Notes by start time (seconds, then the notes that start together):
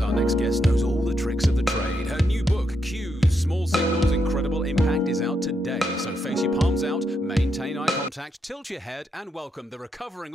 Already playing: A#1 G#3 B3 C#4 F#4 A#4
0.08 G#3 A#3
0.12 C#4 F4
0.17 A#4
0.64 A#1, kick
1.44 A#1, kick
1.67 cross-stick
2.19 A#1, kick
2.47 kick
3.23 E2, kick
3.72 G3 B3 D4 E4, cross-stick
3.77 B4
4.02 G1, kick
4.76 F#3 A#3 C#4 D#4, kick
4.80 A#4
5.81 cross-stick
6.29 G#3 B3
6.33 C#4 F#4
6.38 A#4
6.61 kick
7.37 kick
7.88 cross-stick